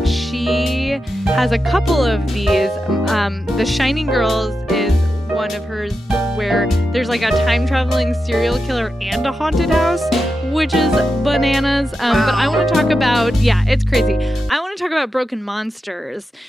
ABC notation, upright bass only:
X:1
M:4/4
L:1/8
Q:"Swing" 1/4=99
K:Eb
V:1 name="Upright bass" clef=bass
E,,2- (3E,, B,, G,, C,,4 | F,,3 =A,,, B,,,3 z | E,,3 B,, B,,,2 _F,,2 | E,,4 B,,,2 D,,2 |
E,,4 B,,,3 z | =A,,,4 _A,,,4 |]